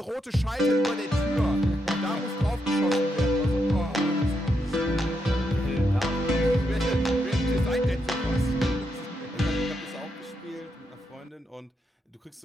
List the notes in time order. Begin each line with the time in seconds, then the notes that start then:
0.34 kick
0.59 G3 D4 B4
0.85 clap
1.11 G3 D4 D5, kick
1.37 kick
1.63 kick
1.89 G3 D4 B4, clap
2.41 kick
2.66 G3 D4 B4
2.92 clap
3.18 G3 D4 B4, kick
3.44 kick
3.70 kick
3.96 G3 D4 E4, clap
4.22 kick
4.48 G1, kick
4.73 G3 E4 B4
4.86 A1
4.99 clap
5.25 B1 G3 E4 B4, kick
5.51 kick
5.64 G1
5.77 G2, kick
6.02 G1 G3 E4 B4, clap
6.28 A1 A3 C4 B4
6.54 A1, kick
6.80 A3 C4 B4
6.93 B1, kick
7.06 clap
7.32 A1 A3 C4 B4, kick
7.58 kick
7.84 G1, kick
8.09 A3 C4 B4, clap
8.23 A1
8.36 E1, kick
8.48 F#1
8.61 G1 G3 D4 B4, kick, snare
9.39 G1 G3 D4 B4, kick, crash